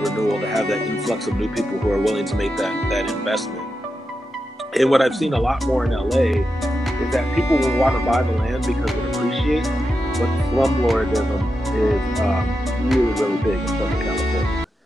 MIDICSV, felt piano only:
0, 0, Header, 1, 2, 480
1, 0, Start_track
1, 0, Key_signature, 2, "minor"
1, 0, Tempo, 504202
1, 1258, Time_signature, 4, 2, 24, 8
1, 13939, End_track
2, 0, Start_track
2, 0, Title_t, "Felt piano"
2, 0, Program_c, 0, 0
2, 0, Control_c, 0, 64, 127
2, 0, Note_on_c, 0, 59, 71
2, 0, Note_on_c, 0, 61, 68
2, 0, Note_on_c, 0, 62, 69
2, 0, Note_on_c, 0, 66, 83
2, 50, Note_off_c, 0, 59, 0
2, 50, Note_on_c, 0, 59, 71
2, 122, Note_off_c, 0, 59, 0
2, 287, Note_on_c, 0, 59, 76
2, 361, Note_off_c, 0, 59, 0
2, 526, Note_off_c, 0, 61, 0
2, 526, Note_on_c, 0, 61, 91
2, 646, Note_off_c, 0, 61, 0
2, 648, Note_off_c, 0, 62, 0
2, 648, Note_on_c, 0, 62, 70
2, 722, Note_off_c, 0, 62, 0
2, 769, Note_off_c, 0, 66, 0
2, 769, Note_on_c, 0, 66, 92
2, 887, Note_off_c, 0, 66, 0
2, 888, Note_on_c, 0, 61, 72
2, 1007, Note_off_c, 0, 61, 0
2, 1010, Note_on_c, 0, 59, 71
2, 1082, Note_off_c, 0, 59, 0
2, 1245, Note_on_c, 0, 59, 66
2, 1320, Note_off_c, 0, 59, 0
2, 1490, Note_on_c, 0, 61, 99
2, 1608, Note_off_c, 0, 61, 0
2, 1608, Note_on_c, 0, 62, 79
2, 1681, Note_off_c, 0, 62, 0
2, 1730, Note_on_c, 0, 66, 94
2, 1847, Note_on_c, 0, 61, 74
2, 1848, Note_off_c, 0, 66, 0
2, 1967, Note_off_c, 0, 61, 0
2, 1975, Note_on_c, 0, 59, 73
2, 2045, Note_off_c, 0, 59, 0
2, 2211, Note_on_c, 0, 59, 77
2, 2283, Note_off_c, 0, 59, 0
2, 2448, Note_on_c, 0, 61, 97
2, 2567, Note_off_c, 0, 61, 0
2, 2574, Note_on_c, 0, 62, 76
2, 2644, Note_off_c, 0, 62, 0
2, 2693, Note_on_c, 0, 66, 100
2, 2809, Note_off_c, 0, 66, 0
2, 2811, Note_on_c, 0, 61, 82
2, 2929, Note_off_c, 0, 61, 0
2, 2934, Note_on_c, 0, 59, 77
2, 3004, Note_off_c, 0, 59, 0
2, 5101, Note_on_c, 0, 59, 75
2, 5111, Control_c, 0, 64, 0
2, 5168, Note_off_c, 0, 59, 0
2, 5255, Control_c, 0, 64, 127
2, 5340, Note_on_c, 0, 61, 104
2, 5453, Note_off_c, 0, 61, 0
2, 5457, Note_on_c, 0, 62, 77
2, 5526, Note_off_c, 0, 62, 0
2, 5579, Note_on_c, 0, 66, 94
2, 5692, Note_off_c, 0, 66, 0
2, 5702, Note_on_c, 0, 61, 74
2, 5814, Note_off_c, 0, 61, 0
2, 5818, Note_on_c, 0, 59, 77
2, 5886, Note_off_c, 0, 59, 0
2, 6054, Note_on_c, 0, 59, 78
2, 6124, Note_off_c, 0, 59, 0
2, 6297, Note_on_c, 0, 61, 97
2, 6412, Note_off_c, 0, 61, 0
2, 6418, Note_on_c, 0, 62, 72
2, 6486, Note_off_c, 0, 62, 0
2, 6538, Note_on_c, 0, 66, 99
2, 6652, Note_off_c, 0, 66, 0
2, 6656, Note_on_c, 0, 61, 83
2, 6771, Note_off_c, 0, 61, 0
2, 6783, Note_on_c, 0, 59, 76
2, 6849, Note_off_c, 0, 59, 0
2, 7020, Note_on_c, 0, 59, 76
2, 7087, Note_off_c, 0, 59, 0
2, 7257, Note_on_c, 0, 61, 104
2, 7372, Note_off_c, 0, 61, 0
2, 7380, Note_on_c, 0, 62, 81
2, 7447, Note_off_c, 0, 62, 0
2, 7499, Note_on_c, 0, 66, 100
2, 7613, Note_off_c, 0, 66, 0
2, 7620, Note_on_c, 0, 61, 80
2, 7733, Note_off_c, 0, 61, 0
2, 7746, Note_on_c, 0, 59, 78
2, 7810, Note_off_c, 0, 59, 0
2, 7980, Note_on_c, 0, 59, 80
2, 8047, Note_off_c, 0, 59, 0
2, 8223, Note_on_c, 0, 61, 108
2, 8334, Note_off_c, 0, 61, 0
2, 8343, Note_on_c, 0, 62, 76
2, 8409, Note_off_c, 0, 62, 0
2, 8461, Note_on_c, 0, 66, 100
2, 8574, Note_off_c, 0, 66, 0
2, 8577, Note_on_c, 0, 61, 78
2, 8691, Note_off_c, 0, 61, 0
2, 8698, Note_on_c, 0, 59, 78
2, 8766, Note_off_c, 0, 59, 0
2, 8935, Note_on_c, 0, 59, 81
2, 9005, Note_off_c, 0, 59, 0
2, 9174, Note_on_c, 0, 61, 110
2, 9290, Note_off_c, 0, 61, 0
2, 9299, Note_on_c, 0, 62, 81
2, 9367, Note_off_c, 0, 62, 0
2, 9421, Note_on_c, 0, 66, 99
2, 9533, Note_off_c, 0, 66, 0
2, 9536, Note_on_c, 0, 61, 79
2, 9651, Note_off_c, 0, 61, 0
2, 9660, Note_on_c, 0, 59, 74
2, 9727, Note_off_c, 0, 59, 0
2, 9900, Note_on_c, 0, 59, 80
2, 9967, Note_off_c, 0, 59, 0
2, 10138, Note_on_c, 0, 61, 98
2, 10252, Note_off_c, 0, 61, 0
2, 10257, Note_on_c, 0, 62, 72
2, 10326, Note_off_c, 0, 62, 0
2, 10377, Note_on_c, 0, 66, 99
2, 10492, Note_off_c, 0, 66, 0
2, 10505, Note_on_c, 0, 61, 81
2, 10616, Note_off_c, 0, 61, 0
2, 10625, Note_on_c, 0, 59, 73
2, 10690, Note_off_c, 0, 59, 0
2, 10861, Note_on_c, 0, 59, 71
2, 10928, Note_off_c, 0, 59, 0
2, 11101, Note_on_c, 0, 61, 100
2, 11214, Note_off_c, 0, 61, 0
2, 11220, Note_on_c, 0, 62, 82
2, 11287, Note_off_c, 0, 62, 0
2, 11342, Note_on_c, 0, 66, 94
2, 11454, Note_off_c, 0, 66, 0
2, 11462, Note_on_c, 0, 61, 76
2, 11574, Note_off_c, 0, 61, 0
2, 11580, Note_on_c, 0, 59, 79
2, 11647, Note_off_c, 0, 59, 0
2, 11817, Note_on_c, 0, 59, 84
2, 11886, Note_off_c, 0, 59, 0
2, 12057, Note_on_c, 0, 59, 74
2, 12172, Note_off_c, 0, 59, 0
2, 12176, Note_on_c, 0, 62, 72
2, 12291, Note_off_c, 0, 62, 0
2, 12296, Note_on_c, 0, 66, 80
2, 12411, Note_off_c, 0, 66, 0
2, 12534, Note_on_c, 0, 61, 77
2, 12604, Note_off_c, 0, 61, 0
2, 12659, Note_on_c, 0, 62, 83
2, 12772, Note_off_c, 0, 62, 0
2, 12778, Note_on_c, 0, 57, 73
2, 12788, Control_c, 0, 64, 0
2, 12846, Note_off_c, 0, 57, 0
2, 12968, Control_c, 0, 64, 127
2, 13022, Note_on_c, 0, 61, 101
2, 13134, Note_off_c, 0, 61, 0
2, 13138, Note_on_c, 0, 64, 80
2, 13206, Note_off_c, 0, 64, 0
2, 13258, Note_on_c, 0, 69, 94
2, 13372, Note_off_c, 0, 69, 0
2, 13378, Note_on_c, 0, 61, 77
2, 13492, Note_off_c, 0, 61, 0
2, 13501, Note_on_c, 0, 57, 82
2, 13568, Note_off_c, 0, 57, 0
2, 13739, Note_on_c, 0, 57, 84
2, 13807, Note_off_c, 0, 57, 0
2, 13939, End_track
0, 0, End_of_file